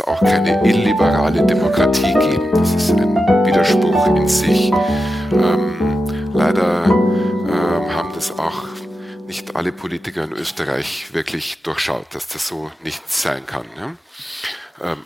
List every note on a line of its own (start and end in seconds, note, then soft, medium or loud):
0.10 0.23 E5 medium
0.21 0.55 G2 medium
0.21 0.96 A4 soft
0.21 0.47 B4 medium
0.21 0.49 F#5 medium
0.47 0.98 B4 soft
0.47 0.99 D5 soft
0.47 0.88 G5 medium
0.61 0.87 F#3 soft
0.61 0.87 G3 soft
0.61 0.87 A3 soft
0.61 0.87 B3 medium
0.86 1.00 A5 medium
1.00 1.33 D2 medium
1.00 1.72 B4 soft
1.00 1.62 D5 medium
1.00 1.36 G5 medium
1.38 1.64 F#3 soft
1.38 1.64 G3 soft
1.38 1.64 A3 soft
1.38 1.64 B3 soft
1.38 1.63 E5 medium
1.64 1.77 D5 medium
1.77 2.09 C2 medium
1.77 2.15 G4 medium
1.77 2.16 A#4 medium
1.77 2.01 D#5 medium
2.04 2.16 F5 medium
2.14 2.40 A#3 soft
2.14 2.40 C4 soft
2.14 2.40 D#4 medium
2.14 3.11 G4 soft
2.14 2.51 A#4 medium
2.14 3.10 D#5 medium
2.53 2.85 F2 medium
2.53 2.85 A3 medium
2.88 3.14 G3 soft
2.88 3.15 A3 soft
2.88 3.15 D#4 soft
2.88 3.15 F4 soft
3.16 3.28 F5 medium
3.28 3.61 G2 medium
3.28 3.61 B3 medium
3.28 4.02 A4 medium
3.28 3.52 B4 medium
3.28 3.50 F#5 medium
3.52 4.28 B4 soft
3.52 3.93 D5 medium
3.52 3.92 G5 medium
3.67 3.94 G3 soft
3.67 3.93 A3 soft
3.67 3.94 B3 soft
3.67 3.94 F#4 medium
3.93 4.70 D5 medium
3.93 4.70 F#5 medium
3.93 4.42 A5 medium
4.06 4.40 D2 medium
4.06 4.40 F#3 medium
4.47 4.74 G3 soft
4.47 4.75 A3 soft
4.47 4.75 B3 soft
4.47 4.75 F#4 medium
4.72 6.29 D5 medium
4.72 6.29 F#5 medium
4.72 6.28 B5 medium
4.88 5.26 D2 medium
5.31 5.63 G3 soft
5.31 5.64 A3 soft
5.31 5.64 B3 soft
5.31 5.64 F#4 medium
5.80 6.25 D2 medium
6.34 6.70 G3 soft
6.34 6.71 A3 soft
6.34 6.71 B3 soft
6.34 6.71 F#4 soft
6.85 11.19 G2 medium
6.85 11.21 F#3 medium
6.85 11.21 A3 medium
6.85 11.23 B3 medium
6.90 11.20 B5 medium
7.44 11.74 D4 soft
7.51 11.81 F#4 soft
7.60 11.90 A4 soft
7.69 11.99 D5 soft
7.79 12.09 F#5 soft
7.90 12.20 A5 soft
8.01 12.31 D6 soft